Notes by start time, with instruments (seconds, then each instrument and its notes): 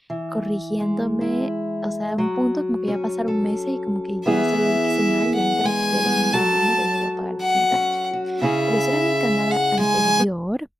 0.10 steel-string acoustic guitar E3
0.80 steel-string acoustic guitar G#3
1.21 steel-string acoustic guitar E4
2.18 steel-string acoustic guitar F#3
2.88 steel-string acoustic guitar C#4
3.28 steel-string acoustic guitar A4
4.25 steel-string acoustic guitar E3 B3 E4 G#4, fiddle E5
5.35 fiddle F#5
5.64 steel-string acoustic guitar G#3, fiddle G#5
6.04 steel-string acoustic guitar B3
6.33 steel-string acoustic guitar F#3 F#4 A4, fiddle A5
7.41 fiddle F#5
7.72 steel-string acoustic guitar C#4
8.13 steel-string acoustic guitar F#4
8.41 steel-string acoustic guitar C#3 C#4 E4 G#4, fiddle E5
9.51 fiddle F#5
9.79 steel-string acoustic guitar G#3, fiddle G#5
10.19 steel-string acoustic guitar B3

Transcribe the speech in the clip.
corrigiéndome o sea, un punto como que ya pasaron meses y como que ya sabía lo que hice mal y la gente repetía lo mismo, lo mismo, que dije voy a apagar los comentarios. Pero eso era mi canal anterior,